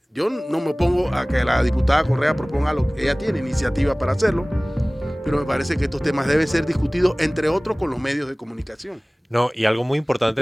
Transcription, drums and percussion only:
0.80 kick, closed hi-hat
0.93 closed hi-hat
1.05 closed hi-hat
1.17 closed hi-hat
1.30 snare, closed hi-hat
1.42 closed hi-hat
1.54 closed hi-hat
1.67 closed hi-hat
1.79 kick, closed hi-hat
1.92 closed hi-hat
2.04 closed hi-hat
2.17 closed hi-hat
2.29 snare, closed hi-hat
2.41 closed hi-hat
2.54 closed hi-hat
2.66 closed hi-hat
2.78 kick, closed hi-hat
2.91 closed hi-hat
3.03 closed hi-hat
3.16 closed hi-hat
3.28 snare, closed hi-hat
3.41 closed hi-hat
3.53 kick, closed hi-hat
3.65 closed hi-hat
3.78 kick, closed hi-hat
3.90 closed hi-hat
4.02 closed hi-hat
4.15 closed hi-hat
4.27 snare, closed hi-hat
4.40 closed hi-hat
4.52 kick, closed hi-hat
4.64 closed hi-hat
4.77 kick, closed hi-hat
4.89 closed hi-hat
5.02 closed hi-hat
5.14 closed hi-hat
5.26 snare, closed hi-hat
5.39 closed hi-hat
5.51 closed hi-hat
5.63 closed hi-hat
5.76 kick, closed hi-hat
5.88 closed hi-hat
6.01 closed hi-hat
6.13 closed hi-hat
6.25 snare, closed hi-hat
6.38 closed hi-hat
6.50 closed hi-hat
6.63 closed hi-hat
6.75 kick, closed hi-hat
6.88 closed hi-hat
7.00 closed hi-hat
7.12 closed hi-hat
7.25 snare, closed hi-hat
7.37 closed hi-hat
7.49 closed hi-hat
7.62 closed hi-hat
7.74 kick, snare, closed hi-hat
7.87 snare, closed hi-hat
7.99 closed hi-hat
8.11 snare, closed hi-hat
8.24 snare, closed hi-hat
8.36 snare, closed hi-hat
8.48 snare, closed hi-hat
8.61 snare

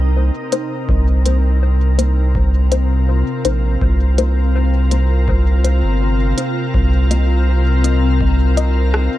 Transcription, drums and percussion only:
0.52 closed hi-hat
0.89 kick
1.26 closed hi-hat
1.99 closed hi-hat
2.35 kick
2.72 closed hi-hat
3.45 closed hi-hat
3.82 kick
4.18 closed hi-hat
4.91 closed hi-hat
5.28 kick
5.65 closed hi-hat
6.38 closed hi-hat
6.74 kick
7.11 closed hi-hat
7.84 closed hi-hat
8.21 kick
8.57 closed hi-hat
8.94 cross-stick

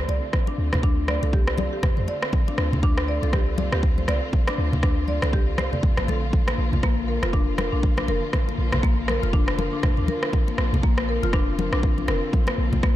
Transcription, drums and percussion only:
0.09 muted conga
0.33 kick, cross-stick, high conga
0.47 muted conga
0.73 cross-stick, low conga
0.83 kick, muted conga
1.08 cross-stick, high conga
1.23 muted conga
1.33 kick
1.48 cross-stick
1.58 muted conga, high conga
1.83 kick, cross-stick, low conga
1.97 high conga
2.08 muted conga, high conga
2.23 cross-stick
2.33 kick, high conga
2.48 muted conga
2.58 cross-stick
2.73 low conga
2.83 kick, muted conga
2.98 cross-stick
3.23 muted conga
3.33 kick, cross-stick, high conga
3.58 muted conga, high conga
3.72 cross-stick
3.83 kick
3.98 high conga
4.08 cross-stick, muted conga
4.33 kick, high conga
4.48 cross-stick, muted conga
4.73 low conga
4.83 kick, cross-stick, muted conga
5.08 high conga
5.22 cross-stick, muted conga
5.33 kick
5.58 cross-stick, muted conga, high conga
5.73 low conga
5.83 kick, low conga
5.97 cross-stick, high conga
6.08 muted conga, high conga
6.33 kick, high conga
6.48 cross-stick, muted conga
6.73 low conga
6.83 kick, cross-stick, muted conga
7.23 cross-stick, muted conga
7.33 kick, high conga
7.58 cross-stick, muted conga, high conga
7.83 kick
7.97 cross-stick, high conga
8.08 muted conga
8.33 kick, cross-stick, high conga
8.49 muted conga
8.72 cross-stick, low conga
8.83 kick, muted conga
9.08 cross-stick, high conga
9.23 muted conga
9.33 kick
9.48 cross-stick
9.59 muted conga, high conga
9.83 kick, cross-stick, low conga
9.97 high conga
10.08 muted conga, high conga
10.23 cross-stick
10.33 kick, high conga
10.48 muted conga
10.58 cross-stick
10.74 low conga
10.83 kick, muted conga
10.98 cross-stick
11.23 muted conga
11.33 kick, cross-stick, high conga
11.59 muted conga, high conga
11.73 cross-stick
11.83 kick
11.98 high conga
12.08 cross-stick, muted conga
12.33 kick, high conga
12.47 cross-stick, muted conga
12.73 high conga, low conga
12.83 kick, cross-stick, muted conga

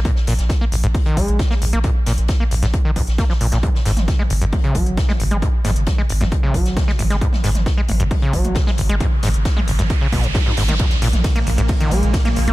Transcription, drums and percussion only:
0.05 kick, closed hi-hat
0.16 snare
0.27 snare, closed hi-hat, open hi-hat
0.38 snare, closed hi-hat
0.49 kick, snare, closed hi-hat
0.72 closed hi-hat, open hi-hat
0.83 closed hi-hat
0.95 kick, closed hi-hat, open hi-hat
1.06 closed hi-hat
1.17 kick, closed hi-hat, open hi-hat
1.28 closed hi-hat
1.39 kick, snare, closed hi-hat
1.50 snare
1.62 closed hi-hat, open hi-hat
1.73 closed hi-hat
1.84 kick, closed hi-hat
2.06 snare, closed hi-hat, open hi-hat
2.18 closed hi-hat
2.28 kick, snare, closed hi-hat
2.51 closed hi-hat, open hi-hat
2.63 snare, closed hi-hat
2.73 kick, closed hi-hat
2.96 kick, closed hi-hat, open hi-hat
3.07 snare, closed hi-hat
3.18 kick, snare, closed hi-hat
3.29 snare
3.41 closed hi-hat, open hi-hat
3.52 snare, closed hi-hat
3.63 kick, closed hi-hat, mid tom
3.75 snare
3.85 snare, closed hi-hat, open hi-hat
3.97 snare, closed hi-hat, mid tom
4.08 kick, snare, closed hi-hat
4.19 mid tom
4.30 closed hi-hat, open hi-hat
4.42 closed hi-hat
4.52 kick, closed hi-hat, mid tom, open hi-hat
4.64 closed hi-hat
4.74 kick, closed hi-hat, mid tom, open hi-hat
4.86 closed hi-hat
4.97 kick, snare, closed hi-hat
5.08 snare, mid tom
5.20 closed hi-hat, open hi-hat
5.31 closed hi-hat, mid tom
5.42 kick, closed hi-hat
5.64 snare, closed hi-hat, mid tom, open hi-hat
5.76 closed hi-hat
5.86 kick, snare, closed hi-hat, mid tom
6.09 closed hi-hat, open hi-hat
6.21 snare, closed hi-hat, mid tom
6.32 kick, closed hi-hat
6.43 mid tom
6.54 kick, closed hi-hat, open hi-hat
6.65 snare, closed hi-hat
6.77 kick, snare, closed hi-hat, mid tom
6.88 snare
6.99 closed hi-hat, mid tom, open hi-hat
7.10 snare, closed hi-hat
7.21 kick, closed hi-hat
7.33 snare, mid tom
7.44 snare, closed hi-hat, open hi-hat
7.54 snare, closed hi-hat, mid tom
7.66 kick, snare, closed hi-hat
7.88 closed hi-hat, mid tom, open hi-hat
8.00 closed hi-hat
8.11 kick, closed hi-hat, mid tom, open hi-hat
8.22 closed hi-hat
8.33 kick, closed hi-hat, open hi-hat
8.45 closed hi-hat, mid tom
8.55 kick, snare, closed hi-hat
8.67 snare, mid tom
8.78 closed hi-hat, open hi-hat
8.89 closed hi-hat
9.00 kick, closed hi-hat, mid tom
9.23 snare, closed hi-hat, mid tom, open hi-hat
9.34 closed hi-hat
9.45 kick, snare, closed hi-hat
9.57 mid tom
9.68 closed hi-hat, open hi-hat
9.79 snare, closed hi-hat, mid tom
9.90 kick, closed hi-hat
10.12 kick, mid tom, open hi-hat
10.23 closed hi-hat
10.34 kick, snare, closed hi-hat, mid tom, high tom
10.46 high tom
10.57 snare, closed hi-hat, open hi-hat
10.68 snare, closed hi-hat, mid tom
10.79 kick, closed hi-hat, mid tom, ride
10.91 snare, closed hi-hat
11.02 snare, closed hi-hat, open hi-hat
11.13 snare, closed hi-hat, mid tom
11.24 kick, snare, closed hi-hat, ride
11.36 closed hi-hat, mid tom
11.47 closed hi-hat, open hi-hat
11.58 closed hi-hat
11.68 kick, closed hi-hat, mid tom, open hi-hat, ride
11.80 closed hi-hat
11.91 closed hi-hat, mid tom, open hi-hat
12.03 closed hi-hat
12.13 kick, snare, closed hi-hat, ride
12.25 snare, closed hi-hat, mid tom
12.36 closed hi-hat, open hi-hat
12.48 closed hi-hat, mid tom

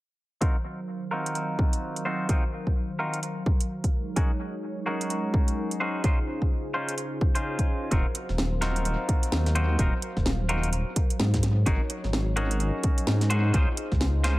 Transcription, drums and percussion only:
0.42 kick, closed hi-hat
1.26 closed hi-hat
1.35 closed hi-hat
1.59 kick
1.73 closed hi-hat
1.96 closed hi-hat
2.29 kick, closed hi-hat
2.67 kick
3.14 closed hi-hat
3.23 closed hi-hat
3.46 kick
3.60 closed hi-hat
3.84 kick, closed hi-hat
4.16 kick, closed hi-hat
5.01 closed hi-hat
5.10 closed hi-hat
5.34 kick
5.48 closed hi-hat
5.71 closed hi-hat
6.04 kick, closed hi-hat
6.42 kick
6.89 closed hi-hat
6.98 closed hi-hat
7.21 kick
7.35 closed hi-hat
7.59 kick, closed hi-hat
7.91 kick, closed hi-hat
8.15 closed hi-hat
8.29 snare
8.38 snare
8.62 snare, closed hi-hat
8.76 closed hi-hat
8.85 closed hi-hat
9.09 kick, closed hi-hat
9.23 closed hi-hat
9.32 snare
9.46 snare, closed hi-hat
9.56 closed hi-hat
9.79 kick, closed hi-hat
10.02 closed hi-hat
10.17 kick, snare
10.26 snare
10.49 closed hi-hat
10.63 closed hi-hat
10.73 closed hi-hat
10.96 kick, closed hi-hat
11.10 closed hi-hat
11.20 snare
11.34 kick, snare, closed hi-hat
11.43 snare, closed hi-hat
11.66 kick, closed hi-hat
11.90 closed hi-hat
12.04 snare
12.13 snare
12.37 closed hi-hat
12.51 closed hi-hat
12.60 closed hi-hat
12.83 kick, closed hi-hat
12.98 closed hi-hat
13.07 snare
13.21 snare, closed hi-hat
13.30 closed hi-hat
13.54 kick, closed hi-hat
13.77 closed hi-hat
13.92 kick, snare
14.01 snare
14.24 snare, closed hi-hat

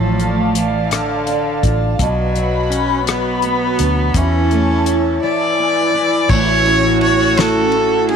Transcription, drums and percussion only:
0.20 closed hi-hat
0.55 closed hi-hat
0.91 cross-stick, closed hi-hat
1.27 closed hi-hat
1.63 kick, closed hi-hat
1.99 kick, closed hi-hat
2.35 closed hi-hat
2.72 closed hi-hat
3.07 cross-stick, closed hi-hat
3.42 closed hi-hat
3.79 closed hi-hat
4.14 kick, closed hi-hat
4.51 closed hi-hat
4.86 closed hi-hat
6.29 kick, crash
6.66 ride
7.01 ride
7.37 snare, ride
7.72 ride
8.09 ride

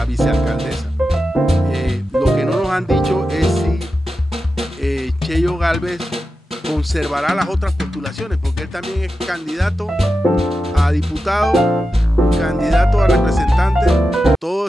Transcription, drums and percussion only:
0.19 snare
0.32 brush sweep, kick, snare
0.45 snare
0.58 snare
0.71 kick, snare, hi-hat pedal
1.09 brush sweep, kick, snare
1.48 snare, hi-hat pedal
1.74 snare
1.87 brush sweep, kick, snare
2.25 kick, snare, hi-hat pedal
2.51 snare
2.64 brush sweep, kick, snare
2.90 kick
3.03 kick, snare, hi-hat pedal
3.29 snare
3.42 snare
3.55 snare
3.67 kick
3.81 snare, hi-hat pedal
3.93 kick
4.06 snare
4.19 kick
4.32 snare
4.44 kick
4.57 snare, hi-hat pedal
4.71 snare
4.83 kick
4.97 snare
5.09 kick
5.21 mid tom
5.34 kick, hi-hat pedal
5.47 mid tom
5.60 kick
5.74 floor tom
5.87 snare
6.00 snare
6.12 snare, hi-hat pedal
6.51 snare
6.64 snare
6.77 kick
6.90 kick, hi-hat pedal
7.02 snare
7.16 snare
7.28 high tom
7.41 high tom
7.54 kick
7.67 kick, hi-hat pedal
7.80 high tom
7.93 high tom
8.06 floor tom
8.18 floor tom
8.32 kick
8.44 kick, hi-hat pedal
8.57 floor tom
8.71 floor tom
8.83 snare
8.96 kick
9.08 snare
9.20 snare, hi-hat pedal
9.34 snare
9.47 snare
9.60 brush sweep, kick, snare
9.99 kick, snare, hi-hat pedal
10.37 brush sweep, kick, snare
10.50 snare
10.63 snare
10.76 kick, snare, hi-hat pedal
11.01 snare
11.15 brush sweep, kick, snare
11.54 kick, snare, hi-hat pedal
11.92 brush sweep, kick, snare
12.31 kick, snare, hi-hat pedal
12.70 brush sweep, kick, snare
13.09 kick, snare, hi-hat pedal
13.34 kick
13.48 brush sweep, snare
13.87 snare, hi-hat pedal
14.12 snare
14.24 brush sweep, kick, snare

